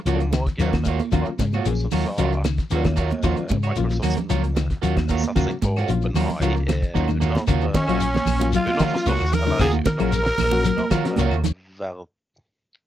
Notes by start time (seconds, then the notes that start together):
0.05 C#2 F3 F#3 A#3 C#4 F4 F#4 C#5, closed hi-hat, shekere
0.20 muted clean electric guitar stroke, closed hi-hat, shekere
0.33 D#3, muted clean electric guitar stroke, snare, closed hi-hat, high conga, claves, shekere
0.47 kick, snare, closed hi-hat, shekere
0.58 D#2 F#3 A#3 C#4 F4 F#4 C#5, closed hi-hat, shekere
0.73 D#3, muted clean electric guitar stroke, kick, snare, closed hi-hat, high conga, claves, shekere
0.85 A#3 F4 F#4 C#5, kick, closed hi-hat, high conga, shekere
0.99 muted clean electric guitar stroke, closed hi-hat, high conga, shekere
1.11 D#2 D#3 F#3 A#3 C#4 F4 F#4, muted clean electric guitar stroke, kick, closed hi-hat, low conga, claves, shekere
1.25 muted clean electric guitar stroke, muted fingered electric bass stroke, shekere
1.39 G#2 C#3, muted clean electric guitar stroke, kick, snare, closed hi-hat, high conga, shekere
1.53 F4 F#4 C#5, high conga, claves, shekere
1.65 A#1 F3 F#3 A#3 C#4 G#4, muted clean electric guitar stroke, closed hi-hat, shekere
1.79 shekere
1.91 D#2 F#3 A#3 F4 F#4 C#5, open hi-hat, low conga, claves, shekere
2.05 muted clean electric guitar stroke, shekere
2.18 C#2 F3 F#3 A#3 C#4 F4 F#4 C#5, closed hi-hat, shekere
2.32 muted clean electric guitar stroke, shekere
2.44 D#3, muted clean electric guitar stroke, snare, closed hi-hat, high conga, claves, shekere
2.58 kick, snare, closed hi-hat, shekere
2.70 D#2 F#3 A#3 C#4 F4 F#4 C#5, muted clean electric guitar stroke, closed hi-hat, shekere
2.84 D#3, muted clean electric guitar stroke, kick, snare, closed hi-hat, high conga, claves, shekere
2.96 A#3 F4 F#4 C#5, kick, closed hi-hat, shekere
3.10 muted clean electric guitar stroke, closed hi-hat, high conga, shekere
3.23 D#2 D#3 F#3 A#3 C#4 F4 F#4 C#5, kick, closed hi-hat, low conga, claves, shekere
3.36 muted clean electric guitar stroke, closed hi-hat, shekere
3.49 G#2 C#3, muted clean electric guitar stroke, kick, closed hi-hat, high conga, shekere
3.63 F#4 C#5, muted clean electric guitar stroke, closed hi-hat, claves, shekere
3.76 A#1 F3 F#3 A#3 C#4 F4, muted clean electric guitar stroke, closed hi-hat, shekere
3.90 snare, shekere
4.02 D#2 F#3 A#3 F#4 C#5, muted clean electric guitar stroke, open hi-hat, low conga, claves, shekere
4.17 muted clean electric guitar stroke, closed hi-hat, low conga, shekere
4.29 C#2 F3 F#3 A#3 C#4 F4 C#5, muted clean electric guitar stroke, closed hi-hat, shekere
4.44 muted clean electric guitar stroke, closed hi-hat, shekere
4.56 D#3, muted clean electric guitar stroke, snare, closed hi-hat, high conga, claves, shekere
4.70 kick, snare, closed hi-hat, shekere
4.82 D#2 F#3 A#3 C#4 F4 F#4 C#5, closed hi-hat, shekere
4.97 D#3, muted clean electric guitar stroke, kick, snare, closed hi-hat, high conga, claves, shekere
5.09 A#3 F4 F#4 C#5, kick, closed hi-hat, high conga, shekere
5.23 muted clean electric guitar stroke, closed hi-hat, high conga, shekere
5.35 D#2 C#3 F#3 A#3 C#4 F4 F#4, muted clean electric guitar stroke, kick, closed hi-hat, low conga, claves, shekere
5.50 muted clean electric guitar stroke, shekere
5.62 G#2, muted clean electric guitar stroke, kick, closed hi-hat, high conga, shekere
5.76 F4 F#4 C#5, snare, claves, shekere
5.88 A#1 F3 F#3 A#3 C#4 F4, muted clean electric guitar stroke, closed hi-hat, shekere
6.02 shekere
6.14 D#2 F#3 A#3 F4 F#4 C#5, open hi-hat, low conga, claves, shekere
6.30 muted clean electric guitar stroke, low conga, shekere
6.40 C#2 F3 F#3 A#3 C#4 F4 F#4 C#5, closed hi-hat, shekere
6.55 muted clean electric guitar stroke, shekere
6.68 D#3, muted clean electric guitar stroke, snare, closed hi-hat, high conga, claves, shekere
6.82 kick, closed hi-hat, shekere
6.94 D#2 F#3 A#3 C#4 D#4 F4 F#4 C#5, kick, shekere
7.08 D#3, muted clean electric guitar stroke, high conga, claves, shekere
7.20 A#3 F4 F#4 C#5, mid tom, shekere
7.35 muted clean electric guitar stroke, snare, high conga, shekere
7.47 D#2 C#3 A#3 F4 F#4 C#5, kick, closed hi-hat, claves, shekere
7.61 D#3, shekere
7.74 D#3 C#4, muted clean electric guitar stroke, kick, snare, closed hi-hat, high conga, shekere
7.87 A#1 F#3 A#3 C#4 F4 F#4 C#5, closed hi-hat, claves, shekere
8.00 muted clean electric guitar stroke, closed hi-hat, shekere
8.14 muted clean electric guitar stroke, snare, high conga, shekere
8.25 A#1, open hi-hat, high conga, low conga, claves, shekere
8.40 F#3 A#3 C#4 F4, muted clean electric guitar stroke, closed hi-hat, high conga, shekere
8.53 F#3 F4, closed hi-hat, shekere
8.67 muted fingered electric bass stroke, muted clean electric guitar stroke, high conga, shekere
8.79 D#3 F3 A#3 F4 F#4 C#5, kick, snare, closed hi-hat, low conga, claves, shekere
8.93 F#3 A#3 C#4 F4, muted clean electric guitar stroke, snare, shekere
9.06 C#2 C#3 A#3 F4 F#4 C#5, closed hi-hat, high conga, shekere
9.20 D#2, claves, shekere
9.33 D#3 A#4, muted clean electric guitar stroke, closed hi-hat, low conga, shekere
9.46 C#3 F#3 A#3 C#4 D#4, muted clean electric guitar stroke, shekere
9.59 D#2 C#3 A#3 F4 F#4 G#4, muted clean electric guitar stroke, kick, closed hi-hat, claves, shekere
9.73 D#3, high conga, shekere
9.85 D#3 A#4, muted clean electric guitar stroke, kick, snare, closed hi-hat, high conga, shekere
9.99 A#1 F#3 A#3 C#4 F4 F#4 G#4 C#5, closed hi-hat, claves, shekere
10.12 muted clean electric guitar stroke, closed hi-hat, shekere
10.25 muted clean electric guitar stroke, snare, shekere
10.38 A#1, open hi-hat, high conga, low conga, claves, shekere
10.51 F#3 A#3 C#4 F#4, muted clean electric guitar stroke, high conga, shekere
10.65 F#3, snare, closed hi-hat, shekere
10.78 muted clean electric guitar stroke, muted fingered electric bass stroke, high conga, shekere
10.91 D#3 F3 A#3 F4 F#4 C#5, kick, snare, closed hi-hat, low conga, claves, shekere
11.04 F#3 A#3 C#4 F#4, muted clean electric guitar stroke, snare, closed hi-hat, shekere
11.16 C#2 C#3 A#3 F4 F#4 C#5, closed hi-hat, high conga, shekere
11.31 D#2, claves, shekere
11.44 D#3, muted clean electric guitar stroke, closed hi-hat, low conga, shekere